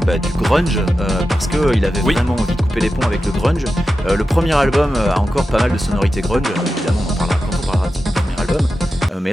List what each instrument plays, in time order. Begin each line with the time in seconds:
Already playing: synth drone F3
0.02 kick, cross-stick, closed hi-hat
0.13 analog synth bass F1, acid bass G#3, closed hi-hat
0.23 analog synth bass F1, acid bass F3, open hi-hat
0.34 analog synth bass F1
0.45 acid bass G#3, kick, cross-stick, clap, closed hi-hat
0.56 analog synth bass F1, acid bass F3, closed hi-hat
0.66 analog synth bass F1, open hi-hat
0.77 analog synth bass F1, acid bass G#3, cross-stick, closed hi-hat
0.88 acid bass F3, kick, closed hi-hat
0.98 analog synth bass G1, closed hi-hat
1.09 analog synth bass F1, acid bass G#3, open hi-hat
1.20 analog synth bass F1, acid bass F3, cross-stick, closed hi-hat
1.31 kick, clap, closed hi-hat
1.41 analog synth bass F1, acid bass G#3, closed hi-hat
1.52 analog synth bass F1, acid bass F3, open hi-hat
1.63 analog synth bass F1, cross-stick, closed hi-hat
1.68 closed hi-hat
1.73 acid bass G#3, kick, closed hi-hat
1.84 analog synth bass F1, acid bass F3, closed hi-hat
1.95 analog synth bass F1, cross-stick, open hi-hat
2.05 analog synth bass F1, acid bass G#3, closed hi-hat
2.16 acid bass F3, kick, clap, closed hi-hat
2.27 analog synth bass F2, closed hi-hat
2.38 analog synth bass F1, acid bass G#3, cross-stick, open hi-hat
2.48 analog synth bass F1, acid bass F3, closed hi-hat
2.59 kick, closed hi-hat
2.70 analog synth bass D#1, acid bass G#3, closed hi-hat
2.80 analog synth bass D#1, acid bass F3, cross-stick, open hi-hat
2.91 analog synth bass D#1, closed hi-hat
3.02 acid bass G#3, kick, clap, closed hi-hat
3.13 analog synth bass F1, acid bass F3, cross-stick, closed hi-hat
3.23 analog synth bass F1, open hi-hat
3.34 analog synth bass F1, acid bass G#3, closed hi-hat
3.39 closed hi-hat
3.45 acid bass F3, kick, closed hi-hat
3.55 analog synth bass F1, cross-stick, closed hi-hat
3.66 analog synth bass F1, acid bass G#3, open hi-hat
3.77 analog synth bass F1, acid bass F3, closed hi-hat
3.88 kick, clap, closed hi-hat
3.98 analog synth bass F1, acid bass G#3, cross-stick, closed hi-hat
4.09 analog synth bass F1, acid bass F3, open hi-hat
4.20 analog synth bass F1, closed hi-hat
4.30 acid bass G#3, kick, cross-stick, closed hi-hat
4.41 analog synth bass G1, acid bass F3, closed hi-hat
4.52 analog synth bass F1, open hi-hat
4.63 analog synth bass F1, acid bass G#3, closed hi-hat
4.73 acid bass F3, kick, cross-stick, clap, closed hi-hat
4.84 analog synth bass F1, closed hi-hat
4.95 analog synth bass F1, acid bass G#3, open hi-hat
5.05 analog synth bass F1, acid bass F3, closed hi-hat
5.11 closed hi-hat
5.16 kick, cross-stick, closed hi-hat
5.27 analog synth bass F1, acid bass G#3, closed hi-hat
5.38 analog synth bass F1, acid bass F3, open hi-hat
5.48 analog synth bass F1, cross-stick, closed hi-hat
5.59 acid bass G#3, kick, clap, closed hi-hat
5.70 analog synth bass F2, acid bass F3, closed hi-hat
5.80 analog synth bass F1, open hi-hat
5.91 analog synth bass F1, acid bass G#3, cross-stick, closed hi-hat
6.02 acid bass F3, kick, closed hi-hat
6.13 analog synth bass D#1, open hi-hat
6.23 analog synth bass D#1, acid bass F3, open hi-hat
6.34 analog synth bass D#1, acid bass C4, cross-stick, closed hi-hat
6.45 snare, clap, closed hi-hat
6.55 acid bass F3, snare, closed hi-hat, zap
6.66 acid bass C4, snare, open hi-hat
6.77 snare, closed hi-hat
6.82 closed hi-hat
6.88 acid bass F3, synth drone F3, kick, cross-stick, closed hi-hat, crash, tambourine
6.98 analog synth bass F1, closed hi-hat, tambourine
7.09 analog synth bass F1, acid bass G#3, open hi-hat
7.20 analog synth bass F1, acid bass F3, closed hi-hat, tambourine
7.30 kick, cross-stick, clap, closed hi-hat, tambourine
7.41 analog synth bass F1, acid bass G#3, closed hi-hat, tambourine
7.52 analog synth bass F1, acid bass F3, open hi-hat
7.62 analog synth bass F1, cross-stick, closed hi-hat, tambourine
7.73 acid bass G#3, kick, closed hi-hat, tambourine
7.84 analog synth bass G1, acid bass F3, closed hi-hat, tambourine
7.95 analog synth bass F1, open hi-hat
8.05 analog synth bass F1, acid bass G#3, cross-stick, closed hi-hat, tambourine
8.16 acid bass F3, kick, clap, closed hi-hat, tambourine
8.27 analog synth bass F1, closed hi-hat, tambourine
8.38 analog synth bass F1, acid bass G#3, open hi-hat
8.48 analog synth bass F1, acid bass F3, cross-stick, closed hi-hat, tambourine
8.54 closed hi-hat
8.59 kick, closed hi-hat, tambourine
8.70 analog synth bass F1, acid bass G#3, closed hi-hat, tambourine
8.80 analog synth bass F1, acid bass F3, cross-stick, open hi-hat
8.91 analog synth bass F1, closed hi-hat, tambourine
9.02 acid bass G#3, kick, clap, closed hi-hat, tambourine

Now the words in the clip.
bah, du grunge parce qu'il avait vraiment envie de couper les ponts avec le grunge. le premier album a encore pas mal de sonorités grunge, hein, évidemment, on en parlera quand on parlera du premier album. mais